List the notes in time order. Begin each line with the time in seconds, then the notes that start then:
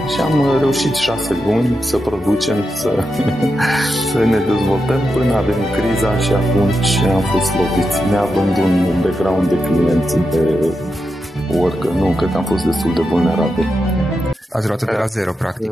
Already playing: A1 F#3 D4 F#4 D5 B5
0.49 C#4 A5
0.79 D4
1.07 A1 E3 C#4 A4 E5
1.37 E4
1.66 C#2 E4
1.95 F#4
2.24 D2 F#3 D4 F#4 D5
2.52 E5
2.81 B3 D4 F#4 B4 D5
3.09 F#5
3.37 A3 C#4 A4 F#5
3.66 G5
3.94 F#3 A4 A5
4.09 F#5
4.22 G5
4.49 C2 A3 C4 F#4 A4 A5
4.66 G5
4.79 F#5
5.05 A3 E4 A4 C5 E5
5.33 D5
5.58 B1 B3 D4 G4 B4 D5 G5
5.74 F#5
5.87 E5
6.13 B3 D4 G4 B4 D5
6.40 F#4
6.67 B1 G3 B3 E4 G4 B4 E5
6.83 G5
6.96 A5
7.22 G1 G3 G4 D5 B5
7.37 A5
7.50 G5
7.77 A1 F#3 D4 F#4 A4 D5 F#5
7.92 E5
8.06 D5
8.34 A1 E3 E4 G4 C#5 G5
8.50 F#5
8.64 E5
8.94 D2 F#3 D4 F#4 A4 D5
11.34 D2 D3 A3 D5 A5
11.48 F#3 F#5
11.62 E3 E5 A5
11.76 C#3 C#5 F#5
11.90 D2 D3 B3 D5 A5
12.04 E3 E5 F#5
12.17 F#3 F#5 A5
12.31 G3 F#5 G5
12.45 D2 F#3 A3 F#5 A5
12.60 A3 F#5 A5
12.73 G3 G5 A5
12.87 B3 F#5 B5
13.01 D2 A3 B3 A5
13.15 F#3 F#5
13.28 G3 G5 A5
13.42 B3 F#5 B5
13.56 C2 A3 C4 C5 A5
13.70 G3 D5 G5
13.83 F#3 C5 F#5
13.97 D3 D5
14.10 C2 E3 E4 C5 E5
14.24 C3 C5 D5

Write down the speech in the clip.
și am reușit șase luni să producem, să, să ne dezvoltăm până a venit criza și atunci am fost loviți, neavând un background de clienți de orică, nu, cred că am fost destul de vulnerabil. Ați luat de la zero, practic.